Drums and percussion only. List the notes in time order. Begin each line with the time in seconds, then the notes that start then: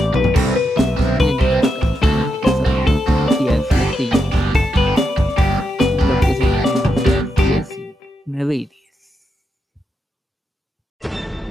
0.14 mid tom
0.24 floor tom
0.36 kick, crash
0.78 snare, open hi-hat
0.99 kick, snare
1.20 kick, open hi-hat
1.41 kick
1.62 snare, open hi-hat
1.83 kick
1.94 snare
2.03 kick, open hi-hat
2.46 snare, open hi-hat
2.66 kick
2.87 kick, open hi-hat
3.08 kick
3.30 snare, open hi-hat
3.50 kick
3.71 kick, crash
4.13 snare, open hi-hat
4.34 kick, snare
4.55 kick, open hi-hat
4.76 kick
4.96 snare, open hi-hat
5.18 kick
5.29 snare
5.38 kick, open hi-hat
5.79 snare, open hi-hat
6.01 kick
6.22 kick, open hi-hat
6.43 kick
6.65 snare
6.75 snare
6.85 mid tom
6.97 snare
7.07 kick, snare
7.38 kick, crash